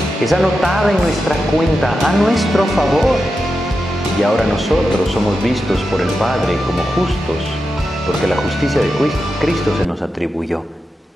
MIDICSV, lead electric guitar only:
0, 0, Header, 1, 2, 480
1, 0, Start_track
1, 0, Key_signature, 1, "major"
1, 0, Tempo, 681044
1, 691, Time_signature, 6, 3, 24, 8
1, 6942, End_track
2, 0, Start_track
2, 0, Title_t, "Lead electric guitar"
2, 0, Program_c, 0, 29
2, 1419, Note_on_c, 0, 74, 106
2, 1426, Note_on_c, 0, 62, 82
2, 1642, Note_off_c, 0, 62, 0
2, 1655, Note_on_c, 0, 78, 124
2, 1658, Note_on_c, 0, 66, 90
2, 1662, Note_off_c, 0, 74, 0
2, 2106, Note_off_c, 0, 66, 0
2, 2147, Note_off_c, 0, 78, 0
2, 2150, Note_on_c, 0, 65, 84
2, 2152, Note_on_c, 0, 77, 99
2, 3072, Note_off_c, 0, 65, 0
2, 3072, Note_off_c, 0, 77, 0
2, 4006, Note_on_c, 0, 78, 72
2, 4044, Note_on_c, 0, 76, 98
2, 4052, Note_off_c, 0, 78, 0
2, 4272, Note_off_c, 0, 76, 0
2, 4275, Note_on_c, 0, 74, 105
2, 4975, Note_off_c, 0, 74, 0
2, 5484, Note_on_c, 0, 76, 90
2, 5710, Note_off_c, 0, 76, 0
2, 5718, Note_on_c, 0, 78, 98
2, 6182, Note_on_c, 0, 74, 81
2, 6219, Note_off_c, 0, 78, 0
2, 6414, Note_off_c, 0, 74, 0
2, 6422, Note_on_c, 0, 74, 81
2, 6889, Note_off_c, 0, 74, 0
2, 6942, End_track
0, 0, End_of_file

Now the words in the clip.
es anotada en nuestra cuenta a nuestro favor. Y ahora nosotros somos vistos por el Padre como justos, porque la justicia de Cristo se nos atribuyó.